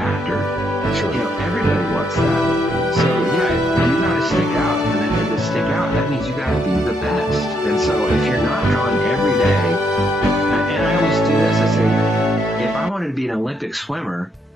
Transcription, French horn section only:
\new Staff \with { instrumentName = "French horn section" } { \time 4/4 \key d \major \tempo 4 = 112 b4. e'8 d'4 r4 | e'4 g'4 fis'8 e'4. | d'4. d'8 cis'4~ cis'16 e'16 d'16 e'16 | fis'4 a'8. g'16 fis'4. e'8 |
g'4 b'8. a'16 g'4 d'8. b16 | cis'4 e'8. d'16 cis'4 \tuplet 3/2 { a8 b8 cis'8 } | }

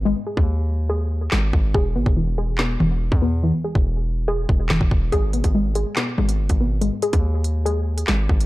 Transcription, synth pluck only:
\new Staff \with { instrumentName = "Synth pluck" } { \time 4/4 \key gis \minor \tempo 4 = 142 <gis b gis'>8 gis'4. gis'4 gis4 | gis'8 b8 e8 gis'8 b8 e4 b8 | e8 gis'4. gis'4 e4 | gis'8 b8 gis8 gis'8 b8 gis4 b8 |
gis8 gis'4. gis'4 gis4 | }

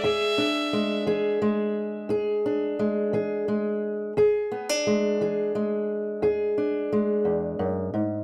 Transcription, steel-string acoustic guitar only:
\new Staff \with { instrumentName = "Steel-string acoustic guitar" } { \clef bass \time 12/8 \key e \mixolydian \tempo 4. = 58 << { gis'8 d'8 gis8 gis'8 gis4 gis'8 d'8 gis8 gis'8 gis4 | gis'8 b16 d'16 gis8 gis'8 gis4 gis'8 d'8 gis2 | } \\ { e,4 r8 e4 r8 e,4 r8 e4 r8 | e,4 r8 e4 r8 e,4 r8 e,8 fis,8 gis,8 | } >> }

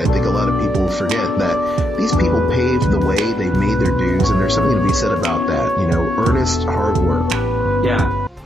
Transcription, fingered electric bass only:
\new Staff \with { instrumentName = "Fingered electric bass" } { \clef bass \time 6/8 \key e \mixolydian \tempo 4. = 58 b,,4 r2 | e,4 d,8 r8 b,,4 | a,,4 r2 | e,,4 e,,8 a,,8 g,,4 | }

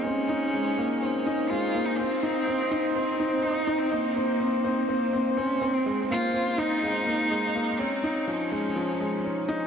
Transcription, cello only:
\new Staff \with { instrumentName = "Cello" } { \time 4/4 \key aes \major \tempo 4 = 124 des'2 des'4 f'8. ees'16 | c'2 c'4 ees'8. c'16 | bes2 bes4 des'8. c'16~ | c'16 r16 f'4 ees'2~ ees'8 |
c'4 des'2~ des'8 r8 | }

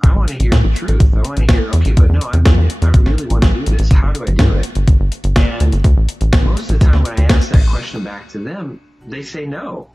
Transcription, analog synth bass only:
\new Staff \with { instrumentName = "Analog synth bass" } { \clef bass \time 4/4 \key d \dorian \tempo 4 = 124 a,,16 a,,16 r16 a,,16 a,16 a,,16 r16 a,,16 a,,16 a,,16 r16 a,,16 a,,16 r16 e,16 a,,16 | e,16 e,16 r16 e,16 e,16 e,16 r16 e,16 a,,16 a,,16 r16 a,,16 a,,16 r16 a,,16 a,,16 | g,,16 g,,16 r16 g,,16 g,16 g,,16 r16 g,,16 g,,16 g,,16 r16 g,,16 g,,16 r16 d,16 g,,16 | d,16 a,,16 r16 a,,16 a,,16 a,,16 r16 a,,16 d,16 d,16 r16 d,16 d,16 r16 a,,8 |
r1 | }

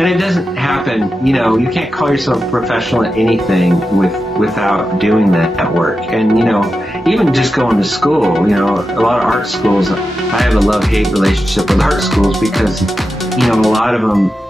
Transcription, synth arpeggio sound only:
\new Staff \with { instrumentName = "Synth arpeggio sound" } { \time 4/4 \key fis \minor \tempo 4 = 139 fis'16 fis'16 r16 fis'16 fis'16 r16 fis'16 fis'16 r16 fis'16 fis'16 r16 fis'16 fis'16 r16 fis'16 | fis'16 r16 fis'16 fis'16 r16 fis'16 fis'16 r16 fis'16 fis'16 r16 fis'16 fis'16 r16 fis'16 fis'16 | fis'16 r16 fis'16 fis'16 r16 fis'16 fis'16 r16 fis'16 fis'16 r16 fis'16 fis'16 r16 fis'16 fis'16 | r16 fis'16 fis'16 r16 fis'16 fis'16 r16 fis'16 fis'16 r16 fis'16 fis'16 r16 fis'16 fis'16 r16 |
fis'16 fis'16 r16 fis'16 fis'16 r16 fis'16 fis'16 r16 fis'16 fis'16 r16 fis'16 fis'16 r16 fis'16 | fis'16 r16 fis'16 fis'16 r16 fis'16 fis'16 r16 fis'16 fis'16 r16 fis'16 fis'16 r16 fis'16 fis'16 | fis'16 r16 fis'16 fis'16 r16 fis'16 fis'16 r16 fis'16 fis'16 r16 fis'16 fis'16 r16 fis'16 fis'16 | r16 fis'16 fis'16 r16 fis'16 fis'16 r16 fis'16 fis'16 r16 fis'16 fis'16 r16 fis'16 fis'16 r16 | }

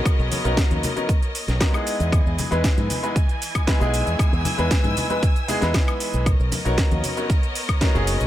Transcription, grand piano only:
\new Staff \with { instrumentName = "Grand piano" } { \time 4/4 \key b \major \tempo 4 = 116 <fis b cis' dis' gis'>8. <fis b cis' dis' ais'>4 <fis b cis' dis' ais'>16 r4 <fis b cis' dis' ais'>16 <gis b dis' e' gis'>8.~ | <gis b dis' e' gis'>8. <gis b dis' e' b'>4 <gis b dis' e' b'>16 r4 <gis b dis' e' b'>16 <gis b dis' e' gis'>8.~ | <gis b dis' e' gis'>8. <gis b dis' e' b'>4 <gis b dis' e' b'>16 r8 <gis b dis' e' gis'>16 <gis b dis' e' b'>4~ <gis b dis' e' b'>16 | r8. <fis b cis' dis' ais'>4 <fis b cis' dis' ais'>16 r4 <fis b cis' dis' ais'>16 <fis b cis' dis' gis'>8. | }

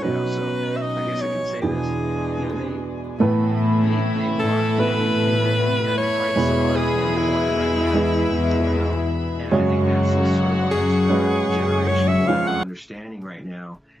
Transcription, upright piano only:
<<
  \new Staff \with { instrumentName = "Upright piano" } { \time 4/4 \key e \major \tempo 4 = 76 <b cis' dis' fis'>2 <b d' e' gis'>2 | \key a \major <a b e' a' b'>2 <a b e' a' b'>2 | <gis b e' gis' b'>2 <gis b e' gis' b'>2 | <gis cis' fis' gis' cis''>2 <gis cis' fis' gis' b'>4. <gis cis' eis' gis' b' cis''>8 | }
  \new Staff \with { instrumentName = "Upright piano" } { \clef bass \time 4/4 \key e \major <b, fis>2 <e, b,>2 | \key a \major <a, e>4. r2 r8 | b,4. r2 r8 | cis4. r2 eis8 | }
>>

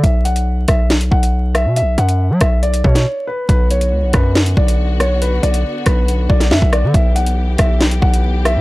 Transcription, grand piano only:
\new Staff \with { instrumentName = "Grand piano" } { \time 4/4 \key b \minor \tempo 4 = 139 e''8 fis''4 e''8 r8 fis''4 e''8 | e''8 fis''4 e''8 d''8 cis''4 b'8 | b'8 cis''4 b'8 r8 d''4 cis''8 | b'8 d''4 b'4 d''8 e''8 d''8 |
e''8 fis''4 e''8 r8 fis''4 e''8 | }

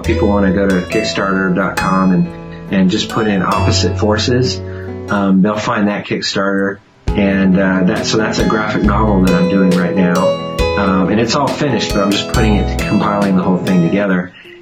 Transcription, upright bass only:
\new Staff \with { instrumentName = "Upright bass" } { \clef bass \time 4/4 \key e \major \tempo 4 = 68 e,2 e2 | fis,2 r2 | e,2 b,,8 e4. | e,2 b,,8 e4. | }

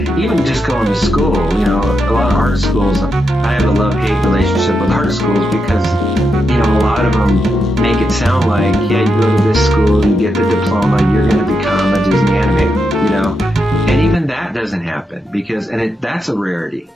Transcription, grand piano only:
\new Staff \with { instrumentName = "Grand piano" } { \time 4/4 \key fis \major \tempo 4 = 187 <fis gis cis' e'>4. r4. <fis gis cis' e'>16 r16 <fis gis cis' fis'>8 | r4 <fis gis b d'>16 r16 <fis gis b d'>8. r16 <fis gis b cis'>16 r16 <fis gis b cis'>8. r16 | <gis ais cis' dis'>4. r4. <gis ais cis' dis'>16 r16 <gis ais cis' dis'>8 | r4 <ges bes c' ees'>16 r16 <ges bes c' ees'>8 r8 <g a c' ees'>16 r16 <g a c' d'>8. r16 |
<gis ais cis' eis'>4. r4 <gis ais cis' dis'>8. r16 <gis ais cis' eis'>8 | r16 <fis b dis' e'>8. r8 <fis b dis' e'>8 r8 <g bes e' fis'>8 r16 <g bes e' fis'>8 r16 | <ais cis' dis' eis'>4. r4 <ais cis' dis' eis'>8. r16 <ais cis' dis' fis'>8 | r16 <ais b dis' fis'>8. r8 <ais b dis' fis'>8 r8 <ais b dis' eis'>8 r16 <ais b dis' eis'>8 r16 |
<ais cis' eis' gis'>4. r4 <ais cis' eis' gis'>8. r16 <ais cis' eis' gis'>8 | r16 <bes d' f' a'>8. r8 <bes d' f' a'>8 r8 <bes d' e' g'>8 r16 <bes d' e' bes'>8 r16 | <a cis' e' fis'>4. r4 <gis cis' e' a'>8. r16 <gis cis' e' fis'>8 | }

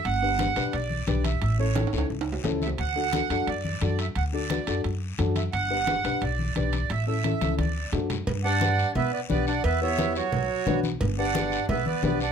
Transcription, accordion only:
\new Staff \with { instrumentName = "Accordion" } { \time 4/4 \key g \lydian \tempo 4 = 175 fis''2 d''4 d''8 e''8 | e''8 cis''4. r4. e''8 | fis''2 d''4 d''8 e''8 | fis''8 d''4. r4. e''8 |
fis''2 d''4 d''4 | e''8 e''4. d''4 r4 | r8 <d'' fis''>4. <b' e''>8 <b' d''>8 <b' d''>8 <d'' fis''>8 | <b' e''>8 <cis'' e''>4 <fis' cis''>2 r8 |
r8 <d'' fis''>4. <b' e''>8 <b' d''>8 <b' d''>8 <d'' fis''>8 | }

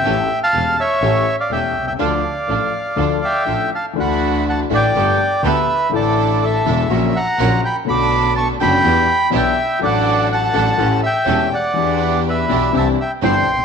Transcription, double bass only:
\new Staff \with { instrumentName = "Double bass" } { \clef bass \time 4/4 \key d \minor \tempo 4 = 123 a,,8 r8 e,,8 r8 a,,8 r8 e,,8 c,8 | d,8 r8 a,,8 r8 d,8 r8 a,,8 r8 | \key d \major d,4. a,,8 g,,8 r8 d,8 r8 | a,,4. e,,8 ais,,8 r8 ais,,8 r8 |
b,,4. fis,,8 e,8 r8 b,,8 r8 | a,,4. a,,8 a,,8 r8 e,,8 r8 | e,4. b,,8 c,8 r8 g,,8 b,,8 | }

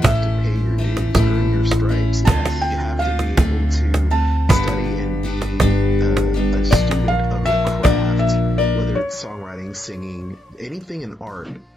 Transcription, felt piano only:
\new Staff \with { instrumentName = "Felt piano" } { \time 6/8 \key bes \lydian \tempo 4. = 54 e''2~ e''8 r8 | a''8 g''8 f''4. a''8 | b''2 r4 | d''8 f''8 e''8 d''8 e''8 d''8 |
cis''2~ cis''8 r8 | }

